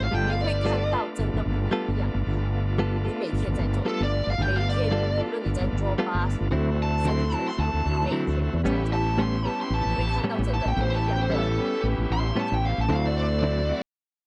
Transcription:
0.04 F5
0.10 G1 G3 A3 B3 D4 F4 A4 G5
0.30 F5
0.41 D5
0.65 G3 B3 F4 A4
0.91 B3 F4 A4
1.19 G1
1.33 G1
1.45 G1
1.71 G3 B3 F4 A4
1.88 G1
2.14 G1
2.26 G1
2.78 G3 B3 F4 A4
3.05 B3 F4 A4
3.33 G1
3.47 G1
3.59 G1
3.85 G3 B3 F4 A4
4.00 G1 D5
4.27 G1 F5
4.38 G1 A3 B3 D4
4.42 F4 G5
4.57 F5
4.69 D5
4.91 G3 B3 F4 A4
5.18 B3 F4 A4
5.46 G1
5.60 G1
5.72 G1
5.98 G3 B3 F4 A4
6.14 G1
6.40 G1
6.51 D2 D3 F#3 A3 C4 E4
6.55 F#4
6.82 A5
7.05 D3 F#3 C4 E4 C6
7.32 F#3 C4 E4 A5
7.48 C6
7.58 D2 A5
7.73 D2
7.85 D2
8.11 D3 F#3 C4 E4
8.27 D2
8.53 E2
8.64 A1 A2 G3 B3 C#4 E4 G4 B4
8.93 A5
9.18 A2 G3 B3 C#4 C6
9.44 G3 B3 C#4 G4 B4 A5
9.59 C#4 G4 B4 C6
9.70 A1 A5
9.85 A1
9.98 A1
10.24 A2 G3 B3 C#4
10.38 A1
10.54 A5
10.65 A1 G5
10.76 A1 C#4 G4 B4
10.81 C5
10.95 A5
11.08 G5
11.23 C5
11.29 A2 G3 B3 C#4
11.34 A4
11.56 G3 B3 C#4 G4 B4
11.72 C#4 G4 B4
11.83 A1
11.98 A1
12.10 A1 C6
12.36 A2 G3 B3 C#4
12.40 A5
12.52 A1 G5
12.65 F5
12.78 A1 A5
12.87 D2 D3 F#3 A3 C4 E4 F#4
12.92 F#4 C5 F5
13.06 D5
13.18 D5
13.42 D3 F#3 C4 E4
13.69 F#3 C4 E4 F#4 B4

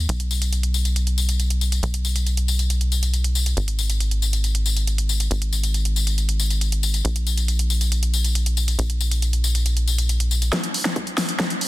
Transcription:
0.09 B1, closed hi-hat, tambourine
0.20 closed hi-hat
0.31 tambourine
0.42 closed hi-hat, tambourine
0.53 closed hi-hat, tambourine
0.63 closed hi-hat
0.74 tambourine
0.85 closed hi-hat, tambourine
0.96 closed hi-hat, tambourine
1.07 closed hi-hat
1.18 tambourine
1.29 closed hi-hat, tambourine
1.40 closed hi-hat, tambourine
1.50 closed hi-hat
1.61 tambourine
1.72 closed hi-hat, tambourine
1.83 B1, closed hi-hat, tambourine
1.94 closed hi-hat
2.05 tambourine
2.16 closed hi-hat, tambourine
2.27 closed hi-hat, tambourine
2.37 closed hi-hat
2.48 tambourine
2.59 closed hi-hat, tambourine
2.70 closed hi-hat, tambourine
2.81 closed hi-hat
2.92 tambourine
3.03 closed hi-hat, tambourine
3.14 closed hi-hat, tambourine
3.24 closed hi-hat
3.35 tambourine
3.46 closed hi-hat, tambourine
3.57 G#1, closed hi-hat, tambourine
3.68 closed hi-hat
3.79 tambourine
3.90 closed hi-hat, tambourine
4.00 closed hi-hat, tambourine
4.11 closed hi-hat
4.22 tambourine
4.33 closed hi-hat, tambourine
4.44 closed hi-hat, tambourine
4.55 closed hi-hat
4.66 tambourine
4.77 closed hi-hat, tambourine
4.87 closed hi-hat, tambourine
4.98 closed hi-hat
5.09 tambourine
5.20 closed hi-hat, tambourine
5.31 G#1, closed hi-hat, tambourine
5.42 closed hi-hat
5.53 tambourine
5.63 closed hi-hat, tambourine
5.74 closed hi-hat, tambourine
5.85 closed hi-hat
5.96 tambourine
6.07 closed hi-hat, tambourine
6.18 closed hi-hat, tambourine
6.29 closed hi-hat
6.40 tambourine
6.50 closed hi-hat, tambourine
6.61 closed hi-hat, tambourine
6.72 closed hi-hat
6.83 tambourine
6.94 closed hi-hat, tambourine
7.05 A#1, closed hi-hat, tambourine
7.16 closed hi-hat
7.27 tambourine
7.37 closed hi-hat, tambourine
7.48 closed hi-hat, tambourine
7.59 closed hi-hat
7.70 tambourine
7.81 closed hi-hat, tambourine
7.92 closed hi-hat, tambourine
8.03 closed hi-hat
8.14 tambourine
8.24 closed hi-hat, tambourine
8.35 closed hi-hat, tambourine
8.46 closed hi-hat
8.57 tambourine
8.68 closed hi-hat, tambourine
8.79 A#1, closed hi-hat, tambourine
8.90 closed hi-hat
9.01 tambourine
9.11 closed hi-hat, tambourine
9.22 closed hi-hat, tambourine
9.33 closed hi-hat
9.44 tambourine
9.55 closed hi-hat, tambourine
9.66 closed hi-hat, tambourine
9.77 closed hi-hat
9.88 tambourine
9.98 closed hi-hat, tambourine
10.09 closed hi-hat, tambourine
10.20 closed hi-hat
10.31 tambourine
10.42 closed hi-hat, tambourine
10.53 kick, snare, closed hi-hat
10.64 closed hi-hat
10.74 open hi-hat
10.85 snare, closed hi-hat
10.96 kick, closed hi-hat
11.07 closed hi-hat
11.18 snare, open hi-hat
11.29 closed hi-hat
11.40 kick, snare, closed hi-hat
11.50 closed hi-hat
11.61 open hi-hat

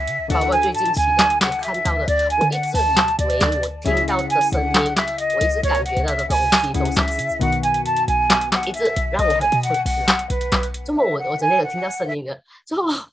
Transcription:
Already playing: C#3 C#4 E4 G#4 E5
0.07 C#3, closed hi-hat
0.19 C#2
0.28 D2 D3 D4 F#4 A4 F#5, closed hi-hat
0.41 closed hi-hat
0.52 G#5, closed hi-hat
0.63 closed hi-hat
0.74 A2 A5, closed hi-hat
0.86 closed hi-hat
0.97 D2 G#5, closed hi-hat
1.19 snare, clap, closed hi-hat
1.30 closed hi-hat
1.41 F#5, snare, clap, closed hi-hat
1.52 closed hi-hat
1.63 E5, closed hi-hat
1.74 closed hi-hat
1.85 D2, closed hi-hat
2.08 D2 D5, closed hi-hat
2.19 closed hi-hat
2.30 G#5, closed hi-hat
2.41 D3, closed hi-hat
2.52 F#5, closed hi-hat
2.63 closed hi-hat
2.74 D2 A5, open hi-hat
2.97 snare, clap, closed hi-hat
3.08 closed hi-hat
3.19 D2 D5, closed hi-hat
3.30 closed hi-hat
3.41 D2, snare, clap, closed hi-hat
3.52 closed hi-hat
3.63 closed hi-hat
3.85 C#2 C#3 C#4 E4 G#4 E5, closed hi-hat
3.97 closed hi-hat
4.08 F#5, closed hi-hat
4.19 closed hi-hat
4.30 G#5, closed hi-hat
4.41 closed hi-hat
4.52 C#2 F#5, closed hi-hat
4.74 snare, clap, closed hi-hat
4.86 closed hi-hat
4.97 E5, snare, clap, closed hi-hat
5.08 closed hi-hat
5.18 D#5, closed hi-hat
5.30 closed hi-hat
5.41 C#2, closed hi-hat
5.63 C#2 C#5, closed hi-hat
5.75 closed hi-hat
5.85 F#5, closed hi-hat
5.97 C#2, closed hi-hat
6.08 E5, closed hi-hat
6.19 closed hi-hat
6.30 C#2 G#5, open hi-hat
6.52 snare, clap, closed hi-hat
6.64 closed hi-hat
6.74 C#2 C#3 C#4 E4 G#4 F#5, closed hi-hat
6.85 closed hi-hat
6.96 C#2 E5, snare, clap, closed hi-hat
7.08 closed hi-hat
7.19 C#3, closed hi-hat
7.30 C#2
7.39 B1 B2 D#3 B3 F#4 F#5, closed hi-hat
7.52 closed hi-hat
7.63 G#5, closed hi-hat
7.74 closed hi-hat
7.85 F#2 A5, closed hi-hat
7.97 closed hi-hat
8.08 B1 G#5, closed hi-hat
8.30 snare, clap, closed hi-hat
8.41 closed hi-hat
8.52 F#5, snare, clap, closed hi-hat
8.63 closed hi-hat
8.74 E5, closed hi-hat
8.85 closed hi-hat
8.96 B1, closed hi-hat
9.19 B1 D#5, closed hi-hat
9.30 closed hi-hat
9.41 G#5, closed hi-hat
9.52 B2, closed hi-hat
9.63 F#5, closed hi-hat
9.74 closed hi-hat
9.85 B1 F#5, open hi-hat
10.08 snare, clap, closed hi-hat
10.19 closed hi-hat
10.30 B1 B4, closed hi-hat
10.41 closed hi-hat
10.52 B1, snare, clap, closed hi-hat
10.63 closed hi-hat
10.74 closed hi-hat
10.97 E5
11.19 F#5
11.41 G#5
11.63 F#5
12.07 E5

